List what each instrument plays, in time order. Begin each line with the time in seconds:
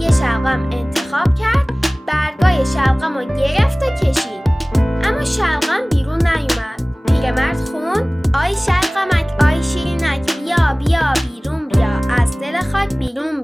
Already playing: grand piano C4
0.06 fm bass C2, grand piano G3 C4, kick
0.10 grand piano D4 C5
0.53 fm bass D2
0.96 snare, clap
1.25 fm bass C2, kick
1.54 kick
1.69 fm bass C2, cross-stick
1.84 snare, clap
2.13 fm bass D2
2.39 fm bass C2, grand piano G3 C4, kick
2.43 grand piano D4 C5
2.86 fm bass C2, kick
3.29 fm bass G1, grand piano D5
3.58 fm bass C2, grand piano E5, kick
3.87 grand piano F5
4.02 fm bass C2, kick
4.17 grand piano G5, snare, clap
4.46 fm bass E1, grand piano A5, kick
4.60 snare
4.72 fm bass A1, grand piano A3 C4, kick, closed hi-hat
4.76 grand piano E4 B4
5.04 closed hi-hat
5.18 fm bass B1
5.33 closed hi-hat
5.62 snare, clap, closed hi-hat
5.91 fm bass A1, kick, closed hi-hat
6.20 kick, closed hi-hat
6.35 fm bass A1, cross-stick
6.49 snare, clap, closed hi-hat
6.79 fm bass B1, closed hi-hat
7.05 fm bass A1, grand piano A3 C4, kick, closed hi-hat
7.09 grand piano E4 B4
7.37 closed hi-hat
7.51 fm bass A1
7.66 closed hi-hat
7.95 fm bass E2, closed hi-hat
8.24 fm bass A1, kick, closed hi-hat
8.53 grand piano A5, closed hi-hat
8.68 fm bass A1, grand piano F5, kick, cross-stick
8.82 grand piano E5, snare, clap, closed hi-hat
9.11 fm bass G1, grand piano D5, kick, closed hi-hat
9.38 fm bass C2, grand piano G3 C4, kick, closed hi-hat
9.42 grand piano D4 C5
9.70 closed hi-hat
9.84 fm bass D2
9.99 closed hi-hat
10.28 snare, clap, closed hi-hat
10.57 fm bass C2, kick, closed hi-hat
10.86 kick, closed hi-hat
11.01 fm bass C2, cross-stick
11.15 snare, clap, closed hi-hat
11.45 fm bass D2, closed hi-hat
11.71 fm bass C2, grand piano G3 C4, kick, closed hi-hat
11.75 grand piano D4 C5
12.03 closed hi-hat
12.18 fm bass C2, kick
12.32 closed hi-hat
12.61 fm bass G1, closed hi-hat
12.90 fm bass C2, closed hi-hat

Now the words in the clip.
یه شلغم انتخاب کرد برگای شلغم رو گرفت و کشید اما شلغم بیرون نیومد. پیرمرد خوند آی شلغمک آی شیرینک بیا بیا بیرون بیا. از دل خاک بیرون